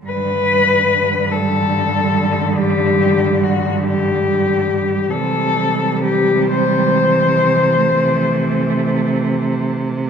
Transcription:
<<
  \new Staff \with { instrumentName = "Cello" } { \time 12/8 \key g \major \tempo 4. = 48 b'4. a'4. g'4 fis'8 g'4. | a'4 g'8 c''1 r8 | }
  \new Staff \with { instrumentName = "Cello" } { \clef bass \time 12/8 \key g \major g1. | g2. a2. | }
  \new Staff \with { instrumentName = "Cello" } { \clef bass \time 12/8 \key g \major d1. | e1. | }
  \new Staff \with { instrumentName = "Cello" } { \clef bass \time 12/8 \key g \major g,1. | c1. | }
>>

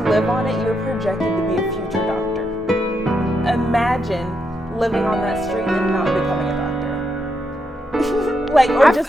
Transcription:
<<
  \new Staff \with { instrumentName = "Nylon-string guitar" } { \time 4/4 \key a \mixolydian \tempo 4 = 80 r4. e'8 g'8 a'4 b'8~ | b'2~ b'8 r4. | r1 | }
  \new Staff \with { instrumentName = "Grand piano" } { \time 4/4 \key a \mixolydian << { r1 | r2 r8 g''16 fis''16 e''16 cis''8. | r1 | } \\ { <a e' cis''>2 r8 <a e' cis''>4 <a e' a'>8 | <g e' b'>2 r8 <g e' b'>4 <g e' fis'>8 | <b d' cis''>2 r8 <b d' a'>4 <b d' a'>8 | } >> }
  \new Staff \with { instrumentName = "Grand piano" } { \clef bass \time 4/4 \key a \mixolydian <a, e>1 | <e, b,>1 | <d, d>1 | }
>>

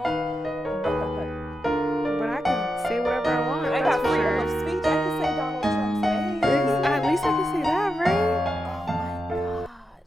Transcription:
<<
  \new Staff \with { instrumentName = "Grand piano" } { \time 2/4 \key ees \minor \tempo 4 = 75 <ces'' f''>8 <ces'' ees''>16 <bes' des''>16 <aes' ces''>4 | <f' bes'>8 <bes' d''>8 <d'' ges''>8 <d'' f''>16 <bes' d''>16 | <bes' ees''>8 <bes' des''>16 <aes' ces''>16 <ges' bes'>4 | \key f \phrygian <bes' ees''>8 <ees'' ges''>8 <ees'' aes''>8 <ees'' ges''>8 |
<des'' f''>8 <f'' aes''>16 <ges'' bes''>16 <ges'' c'''>8 <ges'' bes''>8 | <des'' f''>8 <f'' aes''>8 <f'' a''>8 <f' a'>8 | }
  \new Staff \with { instrumentName = "Grand piano" } { \clef bass \time 2/4 \key ees \minor ees4 ees,4 | d4 f4 | ees4 ees,4 | \key f \phrygian ees4 aes,4 |
des4 ees4 | f,4 f,4 | }
>>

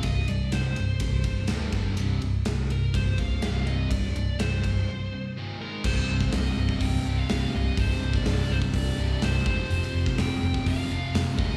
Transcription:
<<
  \new Staff \with { instrumentName = "Lead electric guitar" } { \time 4/4 \key c \minor \tempo 4 = 124 ees''8 d''8 c''2~ c''8 r8 | r4. bes'8 c''8 f''4 ees''8 | d''4 c''2 r8 bes'8 | c''4 ees''4 g''8. f''8. ees''8 |
c''8. d''8. c''8 d''4 c''8 c''8~ | c''4 g''4 f''4 f''8 ees''8 | }
  \new Staff \with { instrumentName = "Overdriven electric guitar" } { \clef bass \time 4/4 \key c \minor <c, g,>8 <c, g,>8 <c, g,>8 <c, g,>8 <c, g,>8 <c, g,>8 <d, a, d>8 <g, d g>8 | <c, g, c>8 <c, g,>8 <c, g,>8 <c, g,>8 <c, g,>8 <c, g,>8 <c, g, c>8 <c, g, c>8 | <c, g,>8 <c, g,>8 <c, g,>8 <c, g,>8 <c, g,>8 <c, g,>8 <ees, bes, ees>8 <aes, ees aes>8 | <c, g, c>2~ <c, g, c>8 <c, g, c>8 <c, g, c>4 |
<c, g, c>2~ <c, g, c>8 <c, g, c>8 <c, g, c>8 <f, c f>8~ | <f, c f>2 <f, c f>8 <f, c f>4 <ees, bes, ees>8 | }
  \new Staff \with { instrumentName = "Picked electric bass" } { \clef bass \time 4/4 \key c \minor c,,8 c,,8 c,,8 c,,8 c,,8 c,,8 d,,8 g,,8 | c,,8 c,,8 c,,4 c,,8 c,,8 c,,4 | c,,8 c,,8 c,,8 c,,8 r2 | c,,8 c,,8 c,,8 c,,8 c,,8 c,,8 c,,8 c,,8 |
c,,8 c,,8 c,,8 c,,8 c,,8 c,,8 c,,8 f,,8 | f,,8 f,,8 f,,8 f,,8 f,,8 f,,8 f,,8 ees,,8 | }
  \new DrumStaff \with { instrumentName = "Drums" } \drummode { \time 4/4 <bd cymr>8 cymr8 <cymr sn>8 cymr8 <bd cymr>8 <bd cymr>8 <cymr sn>8 <bd cymr>8 | cymr8 cymr8 <cymr sn>8 cymr8 <bd cymr>8 <bd cymr>8 <cymr sn>8 cymr8 | <bd cymr>16 sn16 cymr8 <cymr sn>8 <bd cymr>8 r4 r4 | <cymc bd>8. <bd sn>16 <hho sn>8. bd16 <hho bd>4 <hho sn>4 |
<hho bd>16 sn8 <bd sn>16 <hho sn>8. bd16 <hho bd>4 <hho sn>8 bd8 | hho16 sn8 <bd sn>16 <hho sn>8. bd16 <hho bd>4 <hho sn>8 bd8 | }
>>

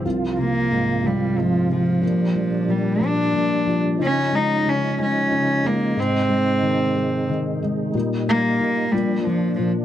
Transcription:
<<
  \new Staff \with { instrumentName = "Cello" } { \time 6/8 \key bes \mixolydian \tempo 4. = 61 r8 bes4 g8 f8 f8~ | f4 g8 d'4 r8 | des'8 ees'8 des'8 des'4 bes8 | c'2 r4 |
r8 bes4 g8 f8 f8 | }
  \new Staff \with { instrumentName = "Tonewheel organ" } { \time 6/8 \key bes \mixolydian f'2. | d'2. | ees'2.~ | ees'2.~ |
ees'4. d'4. | }
  \new Staff \with { instrumentName = "Tonewheel organ" } { \clef bass \time 6/8 \key bes \mixolydian << { f2. | g2. | f2. | aes2. |
g4. f4. | } \\ { c2. | bes,2. | des2. | c2. |
bes,2. | } >> }
  \new Staff \with { instrumentName = "Felt piano" } { \clef bass \time 6/8 \key bes \mixolydian c,8 c8 aes,8 c8 aes,8 c8 | bes,8 f8 bes,8 f8 bes,8 f8 | des8 aes8 des8 aes8 des8 aes8 | aes,8 aes8 ees8 aes8 ees8 aes8 |
bes,8 g8 bes,8 bes,8 f8 bes,8 | }
>>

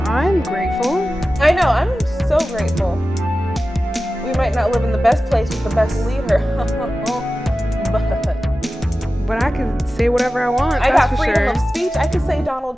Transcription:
<<
  \new Staff \with { instrumentName = "Soft synth lead" } { \time 4/4 \key e \mixolydian \tempo 4 = 77 a''8 fis''4. e''8 cis''4 r8 | a''8 f''4 d''16 c''4. r8. | cis''8. e''16 fis''8 e''2 r8 | r4 fis''4 gis''8. a''16 e''8. r16 | }
  \new Staff \with { instrumentName = "Analog synth pad" } { \time 4/4 \key e \mixolydian << { <b a'>2.~ <b a'>8 <c' a'>8~ | <c' a'>1 | <cis b gis'>1 | r1 | } \\ { <fis e'>2.~ <fis e'>8 <g f'>8~ | <g f'>2. <bes f'>4 | <a e'>1 | r1 | } >> }
  \new Staff \with { instrumentName = "Grand piano" } { \time 4/4 \key e \mixolydian <e a cis' d' fis'>2.~ <e a cis' d' fis'>8 <f a c' d' g'>8~ | <f a c' d' g'>2. <f bes c' d' a'>4 | <e a b cis' gis'>2. <e a b cis' gis'>4 | <d a b cis' f' fis'>2.~ <d a b cis' f' fis'>8 <e a cis' d' f' fis'>8 | }
  \new Staff \with { instrumentName = "FM bass" } { \clef bass \time 4/4 \key e \mixolydian d,8. cis,16 r8 cis,8 b,,8 r16 cis,16 r16 e,16 f,8~ | f,8. d,16 r8 d,8 c,8 r16 d,16 bes,,16 d,16 g,,8 | a,,8. gis,,16 r8 gis,,8 a,,8 r16 cis,16 r16 e,16 fis,,8 | e,,8. e,,16 r8 e,,8 fis,,8 r16 a,,16 r16 cis,16 d,8 | }
  \new DrumStaff \with { instrumentName = "Drums" } \drummode { \time 4/4 hh8 hh8 \tuplet 3/2 { <hh sn>16 r16 r16 <hh bd>16 hh16 hh16 } hh8 <hh bd>16 bd16 <hh sn>32 hh32 hh32 hh32 <hh bd>8 | hh8 <hh bd sn>16 bd16 <hh sn>8 <hh bd>16 hh16 hh8 <hh bd>16 bd16 <hh sn>16 hh16 hho8 | <hh bd>8 hh8 \tuplet 3/2 { <hh sn>16 r16 r16 <hh bd>16 hh16 hh16 } hh8 <hh bd>16 bd16 <hh sn>32 hh32 <hh bd>32 hh32 hh8 | <hh bd>8 <hh bd>16 bd16 \tuplet 3/2 { <hh sn>16 r16 r16 hh16 hh16 hh16 } hh8 <hh bd>16 bd16 <hh sn>32 hh32 hh32 hh32 <hh bd>8 | }
>>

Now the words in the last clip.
I'm grateful. I know. I'm so grateful. We might not live in the best place with the best leader, but But I could say whatever I want. I got freedom sure. of speech. I could say Donald